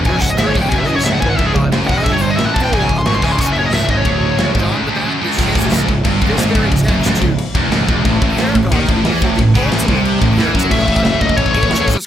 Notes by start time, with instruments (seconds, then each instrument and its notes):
0.05 picked electric bass C#1, distorted electric guitar C#2, lead electric guitar G#5, kick, ride bell
0.22 picked electric bass C#1, distorted electric guitar C#2, lead electric guitar F#5, kick
0.30 lead electric guitar D#5
0.38 picked electric bass G#1, distorted electric guitar G#2, lead electric guitar E5, snare, ride bell
0.46 lead electric guitar C#5
0.55 picked electric bass C#1, distorted electric guitar C#2, kick
0.62 lead electric guitar G5
0.70 picked electric bass F#1, distorted electric guitar F#2, lead electric guitar G#5, kick, ride bell
0.78 lead electric guitar E5
0.87 lead electric guitar D#5
0.96 lead electric guitar C#5
1.04 picked electric bass C#1, distorted electric guitar C#2, lead electric guitar E5, snare, ride bell
1.12 lead electric guitar F#5
1.21 picked electric bass G#1, distorted electric guitar G#2, lead electric guitar G#5, kick
1.30 lead electric guitar F#5
1.37 picked electric bass C#1, distorted electric guitar C#2, lead electric guitar E5, kick, ride bell
1.46 lead electric guitar G#4
1.55 picked electric bass C#1, distorted electric guitar C#2, kick
1.70 picked electric bass F#1, distorted electric guitar F#2, snare, ride bell
1.87 picked electric bass E1, distorted electric guitar E2, lead electric guitar F#5, kick
1.97 lead electric guitar D#5
2.04 picked electric bass G1, distorted electric guitar G2, lead electric guitar E5, kick, ride bell
2.12 lead electric guitar C#5
2.22 lead electric guitar C5
2.30 lead electric guitar D#5
2.36 picked electric bass A1, distorted electric guitar A2, lead electric guitar E5, snare, ride bell
2.45 lead electric guitar F#5
2.54 picked electric bass E1, distorted electric guitar E2, lead electric guitar A5, kick
2.62 lead electric guitar G5
2.72 picked electric bass C#1, distorted electric guitar C#2, lead electric guitar G#5, kick, ride bell
2.89 picked electric bass C#1, distorted electric guitar C#2, kick
2.98 lead electric guitar C6
3.05 picked electric bass G#1, distorted electric guitar G#2, lead electric guitar C#6, snare, ride bell
3.15 lead electric guitar C6
3.22 picked electric bass C#1, distorted electric guitar C#2, lead electric guitar G#5, kick
3.32 lead electric guitar C6
3.38 picked electric bass F#1, distorted electric guitar F#2, lead electric guitar C#6, kick, ride bell
3.47 lead electric guitar G#5
3.52 lead electric guitar E5
3.59 lead electric guitar C#5
3.66 lead electric guitar D#5
3.71 picked electric bass C#1, distorted electric guitar C#2, lead electric guitar E5, snare, ride bell
3.88 picked electric bass G#1, distorted electric guitar G#2, lead electric guitar D#5, kick
3.97 lead electric guitar C#5
4.05 picked electric bass D1, distorted electric guitar D2, kick, ride bell
4.37 picked electric bass C#1, distorted electric guitar C#2, snare, ride bell
4.55 picked electric bass G#1, distorted electric guitar G#2, kick
4.72 distorted electric guitar C#2
4.89 distorted electric guitar D2
5.05 distorted electric guitar F#2
5.21 distorted electric guitar C#2
5.38 picked electric bass C#1, distorted electric guitar C#2, kick, crash
5.54 picked electric bass D1, distorted electric guitar D2, kick, crash
5.71 picked electric bass C#1, distorted electric guitar C#2, snare, crash
5.88 picked electric bass C#1, distorted electric guitar C#2, kick, crash
6.05 picked electric bass G1, distorted electric guitar G2, kick, crash
6.22 picked electric bass C#1, distorted electric guitar C#2, kick, crash
6.36 picked electric bass G#1, distorted electric guitar G#2, snare, crash
6.55 picked electric bass C#1, distorted electric guitar C#2, kick, crash
6.71 picked electric bass C#1, distorted electric guitar C#2, kick, crash
6.88 picked electric bass F#1, distorted electric guitar F#2, kick, crash
7.04 picked electric bass C#1, distorted electric guitar C#2, snare, crash
7.22 picked electric bass C#1, distorted electric guitar C#2, kick, crash
7.38 crash
7.55 picked electric bass E1, distorted electric guitar E2, kick, crash
7.70 picked electric bass C#1, distorted electric guitar C#2, snare, crash
7.88 picked electric bass E1, distorted electric guitar E2, kick, crash
8.05 picked electric bass A1, distorted electric guitar A2, kick, crash
8.21 picked electric bass A1, distorted electric guitar A2, kick, crash
8.37 picked electric bass A1, distorted electric guitar A2, snare, crash
8.55 picked electric bass A1, distorted electric guitar A2, kick, crash
8.72 picked electric bass D#2, distorted electric guitar D#3, kick, crash
8.88 picked electric bass A1, distorted electric guitar A2, kick, crash
9.04 picked electric bass E2, distorted electric guitar E3, snare, crash
9.22 picked electric bass A1, distorted electric guitar A2, kick, crash
9.39 picked electric bass A1, distorted electric guitar A2, kick, crash
9.55 picked electric bass C#2, distorted electric guitar C#3, kick, crash
9.70 picked electric bass A1, distorted electric guitar A2, snare, crash
9.88 picked electric bass C2, distorted electric guitar C3, kick, crash
10.05 crash
10.21 picked electric bass A1, distorted electric guitar A2, kick, crash
10.37 picked electric bass E2, distorted electric guitar E3, snare
10.54 picked electric bass F#2, distorted electric guitar F#3, kick
10.70 picked electric bass A1, distorted electric guitar A2 E3 A3, overdriven electric guitar C#4 E4 A4, lead electric guitar E5, kick, crash
10.87 picked electric bass A1, distorted electric guitar A2 E3 A3, kick
10.96 kick
11.03 picked electric bass F#1, distorted electric guitar A2 E3 A3, snare, crash
11.20 distorted electric guitar A2 E3 A3, lead electric guitar D#5, kick
11.29 kick
11.37 picked electric bass A1, distorted electric guitar A2 E3 A3, overdriven electric guitar C#4 E4 A4, lead electric guitar C#5, kick, crash
11.46 kick
11.54 picked electric bass A1, distorted electric guitar A2 E3 A3, lead electric guitar C#5, kick
11.63 kick
11.70 picked electric bass E2, distorted electric guitar A2 E3 A3, snare, crash
11.87 picked electric bass A1, distorted electric guitar A2 E3 A3, kick